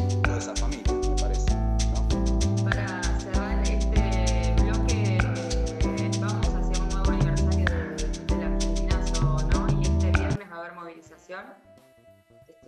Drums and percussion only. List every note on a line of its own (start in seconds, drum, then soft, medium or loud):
0.10 cabasa soft
0.24 finger snap medium
0.24 kick loud
0.24 cabasa soft
0.41 cabasa soft
0.56 cabasa medium
0.72 cabasa soft
0.85 kick medium
0.85 cabasa soft
1.03 cabasa soft
1.18 cabasa medium
1.34 cabasa soft
1.48 kick loud
1.48 cabasa soft
1.80 cabasa medium
1.95 cabasa soft
2.10 kick medium
2.10 cabasa soft
2.26 cabasa soft
2.41 cabasa medium
2.57 cabasa soft
2.72 finger snap medium
2.72 kick medium
2.72 cabasa soft
2.87 cabasa soft
3.03 cabasa medium
3.19 cabasa soft
3.34 kick medium
3.34 cabasa soft
3.65 cabasa medium
3.81 cabasa soft
3.96 kick loud
3.96 cabasa soft
4.12 cabasa soft
4.27 cabasa medium
4.43 cabasa soft
4.58 kick loud
4.58 cabasa soft
4.74 cabasa soft
4.89 cabasa medium
5.05 cabasa soft
5.19 finger snap medium
5.19 kick medium
5.19 cabasa soft
5.35 cabasa soft
5.38 cabasa soft
5.40 cabasa soft
5.42 cabasa soft
5.44 cabasa soft
5.47 cabasa soft
5.49 cabasa soft
5.51 cabasa medium
5.66 cabasa soft
5.81 kick medium
5.81 cabasa soft
5.97 cabasa soft
6.13 cabasa medium
6.28 cabasa soft
6.43 kick loud
6.43 cabasa soft
6.75 cabasa medium
6.90 cabasa soft
7.05 kick medium
7.05 cabasa soft
7.20 low conga medium
7.20 cabasa soft
7.37 cabasa medium
7.52 cabasa soft
7.67 finger snap medium
7.67 kick loud
7.67 cabasa soft
7.98 cabasa medium
8.14 cabasa soft
8.29 kick medium
8.29 cabasa soft
8.61 cabasa medium
8.76 cabasa soft
8.91 kick loud
8.91 cabasa soft
9.06 cabasa soft
9.14 cabasa medium
9.22 low conga medium
9.38 cabasa soft
9.52 kick medium
9.52 cabasa soft
9.68 low conga medium
9.68 cabasa soft
9.84 cabasa medium
10.00 cabasa soft
10.14 finger snap medium
10.14 kick loud
10.14 cabasa soft
10.30 low conga medium
10.30 cabasa soft
10.32 low conga medium